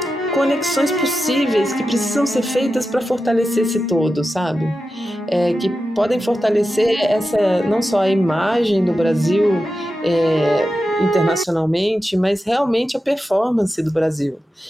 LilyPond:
\new Staff \with { instrumentName = "Cello" } { \time 6/8 \key bes \minor \tempo 4. = 86 ees'16 ges'16 f'8 ees'16 f'16 ees'16 ges'16 f'8 ees'16 f'16 | des'8 c'16 bes16 aes8 a8 c'16 bes16 a8 | bes2~ bes8 r8 | des'8 c'16 bes16 aes8 bes8 c'8 bes8 |
aes16 ges16 aes8 bes16 aes16 c'8 des'8 ees'8 | ees'8 des'16 c'16 bes8 c'8 des'8 c'8 | bes16 aes16 bes8 ees'8 des'8 f'8 ees'8 | \key aes \mixolydian f'8 aes'8 bes'8 aes'4 ges'8 | }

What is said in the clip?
conexões possíveis que precisam ser feitas para fortalecer esse todo, sabe? É, que podem fortalecer essa não só a imagem do Brasil é, internacionalmente, mas realmente a performance do Brasil